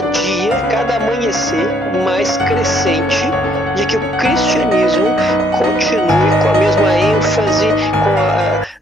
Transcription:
0.00 0.53 F#1 medium
0.00 0.54 F#2 medium
0.00 0.54 F#3 medium
0.00 0.02 D4 medium
0.00 0.22 D4 medium
0.00 0.14 B4 medium
0.00 0.02 D5 medium
0.00 0.22 D5 medium
0.00 0.39 F#5 medium
0.14 0.34 B4 medium
0.27 0.46 D4 medium
0.27 0.46 D5 medium
0.39 0.51 F#5 medium
0.51 1.44 C#2 medium
0.51 0.70 F5 loud
0.64 0.83 C#4 medium
0.64 0.83 B4 medium
0.76 0.95 C#5 medium
0.88 1.07 F5 medium
1.00 1.19 C#4 medium
1.00 1.19 C#5 medium
1.11 1.30 B4 medium
1.23 1.42 C#4 medium
1.23 1.42 C#5 medium
1.35 1.53 F5 medium
1.47 1.65 G#2 medium
1.47 1.65 C#5 medium
1.58 1.77 C#4 medium
1.58 1.77 B4 medium
1.70 1.88 C#5 medium
1.82 2.00 F5 medium
1.94 2.12 C#4 medium
1.94 2.12 C#5 medium
2.05 2.24 B4 medium
2.17 2.35 C#4 medium
2.17 2.35 C#5 medium
2.29 2.40 F5 medium
2.40 3.30 F#1 loud
2.40 2.58 F#5 loud
2.52 2.70 C#4 medium
2.52 2.70 A4 medium
2.63 2.82 C#5 medium
2.75 2.93 F#5 medium
2.86 3.05 C#4 medium
2.86 3.05 C#5 medium
2.98 3.16 A4 medium
3.09 3.28 C#4 medium
3.09 3.27 C#5 medium
3.21 3.39 F#5 medium
3.32 3.51 C#2 medium
3.32 3.51 C#5 medium
3.44 3.62 C#4 medium
3.44 3.62 A4 medium
3.55 3.73 C#5 medium
3.67 3.85 F#5 medium
3.79 3.97 C#4 medium
3.79 3.97 C#5 medium
3.90 4.08 A4 medium
4.01 4.19 C#4 medium
4.01 4.20 C#5 medium
4.13 4.24 F#5 medium
4.25 5.14 B1 loud
4.25 4.43 F#5 loud
4.36 4.54 D#4 medium
4.36 4.54 B4 medium
4.47 4.66 D#5 loud
4.59 4.77 F#5 medium
4.71 4.89 D#4 medium
4.71 4.89 D#5 loud
4.83 5.01 B4 medium
4.94 5.12 D#4 medium
4.94 5.12 D#5 loud
5.05 5.24 F#5 loud
5.18 5.36 F#2 medium
5.18 5.36 D#5 loud
5.28 5.47 D#4 medium
5.28 5.47 B4 medium
5.40 5.58 D#5 medium
5.52 5.70 F#5 medium
5.64 5.82 D#4 loud
5.64 5.82 D#5 loud
5.75 5.93 B4 medium
5.87 6.05 D#4 medium
5.87 6.05 D#5 medium
5.98 6.09 F#5 medium
6.09 6.98 G#1 loud
6.09 6.27 G#5 loud
6.21 6.39 D#4 medium
6.21 6.39 B4 medium
6.31 6.50 D#5 loud
6.44 6.62 G#5 loud
6.54 6.73 D#4 medium
6.54 6.73 D#5 loud
6.66 6.84 B4 medium
6.77 6.96 D#4 loud
6.77 6.96 D#5 loud
6.89 7.08 G#5 loud
7.01 7.20 D#2 medium
7.01 7.20 D#5 loud
7.13 7.31 D#4 medium
7.13 7.31 B4 loud
7.25 7.43 D#5 medium
7.36 7.55 G#5 medium
7.47 7.66 D#4 medium
7.47 7.66 D#5 medium
7.59 7.78 B4 medium
7.70 7.89 D#4 medium
7.70 7.89 D#5 medium
7.82 7.92 G#5 medium
7.93 8.64 G#1 loud
7.93 8.13 G#5 loud
8.05 8.24 B4 medium
8.17 8.36 F5 loud
8.29 8.48 G#5 medium
8.41 8.60 F5 loud
8.52 8.64 B4 medium

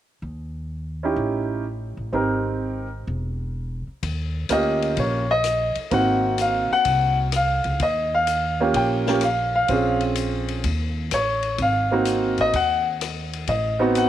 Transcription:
0.22 1.14 D#2 medium
1.03 1.63 C#4 medium
1.03 1.63 D#4 soft
1.03 1.63 E4 soft
1.03 1.64 G4 medium
1.16 1.93 A1 medium
1.97 2.12 A1 medium
2.13 3.04 G#1 medium
2.13 2.86 C4 soft
2.13 2.86 D#4 soft
2.13 2.87 G4 soft
2.13 2.87 A#4 medium
3.07 3.83 E1 medium
3.87 muted upright bass stroke soft
4.03 4.47 D#2 medium
4.03 kick soft
4.03 ride medium
4.49 4.94 D2 medium
4.49 5.23 A#3 medium
4.49 5.23 C#4 medium
4.49 5.23 F4 medium
4.49 5.24 G4 medium
4.49 4.95 D#5 medium
4.49 hi-hat pedal medium
4.49 ride medium
4.82 ride soft
4.97 5.72 A#1 medium
4.97 5.30 C#5 medium
4.97 kick soft
4.97 ride medium
5.31 5.74 D#5 medium
5.44 cross-stick medium
5.44 hi-hat pedal medium
5.44 ride medium
5.75 muted upright bass stroke soft
5.75 ride soft
5.91 6.67 G#1 medium
5.91 7.24 A#3 medium
5.91 7.25 C4 soft
5.91 7.25 D#4 soft
5.91 7.25 F#4 medium
5.91 6.37 F#5 medium
5.91 kick soft
5.91 ride medium
6.38 6.71 F5 medium
6.38 hi-hat pedal medium
6.38 ride medium
6.71 7.16 F#5 loud
6.71 muted upright bass stroke soft
6.85 7.61 C2 medium
6.85 kick soft
6.85 ride medium
7.32 cross-stick medium
7.32 hi-hat pedal medium
7.32 ride medium
7.36 7.79 F5 medium
7.64 7.79 C#2 medium
7.64 ride soft
7.80 8.71 D#2 medium
7.80 8.13 D#5 medium
7.80 kick soft
7.80 ride medium
8.15 8.58 F5 medium
8.27 hi-hat pedal medium
8.27 ride medium
8.60 9.04 A#3 medium
8.60 9.05 C#4 medium
8.60 9.05 F4 medium
8.60 9.05 G4 medium
8.74 9.65 A#1 medium
8.74 9.20 G5 medium
8.74 kick soft
8.74 ride medium
9.06 9.22 A#3 medium
9.06 9.22 C#4 medium
9.06 9.22 F4 medium
9.06 9.22 G4 medium
9.06 snare soft
9.21 9.54 F5 medium
9.21 cross-stick medium
9.21 hi-hat pedal medium
9.21 ride medium
9.55 9.99 F5 medium
9.68 10.60 A#1 medium
9.68 10.64 C4 medium
9.68 10.65 C#4 medium
9.68 10.65 F4 soft
9.68 10.65 G#4 medium
9.68 kick soft
9.68 ride medium
10.01 ride soft
10.15 hi-hat pedal medium
10.15 ride medium
10.48 ride soft
10.64 11.08 D#2 medium
10.64 kick soft
10.64 ride medium
11.11 11.56 A1 medium
11.11 11.57 C#5 medium
11.11 cross-stick medium
11.11 hi-hat pedal medium
11.11 ride medium
11.43 ride soft
11.58 12.34 G#1 medium
11.58 12.36 F5 medium
11.58 kick soft
11.58 ride medium
11.91 12.51 A#3 medium
11.91 12.51 C4 medium
11.91 12.52 D#4 soft
11.91 12.52 F#4 medium
12.05 hi-hat pedal medium
12.05 ride medium
12.38 12.52 A1 medium
12.38 12.54 D#5 medium
12.38 ride soft
12.53 13.44 D#2 medium
12.53 12.86 F#5 medium
12.53 kick soft
12.53 ride medium
13.01 cross-stick medium
13.01 hi-hat pedal medium
13.01 ride medium
13.33 ride soft
13.47 14.08 A1 medium
13.47 13.93 D#5 medium
13.47 kick soft
13.47 ride medium
13.79 14.08 B3 medium
13.79 14.08 C4 medium
13.79 14.08 D#4 medium
13.79 14.08 F#4 medium
13.95 14.08 F#5 medium
13.95 hi-hat pedal medium
13.95 ride medium

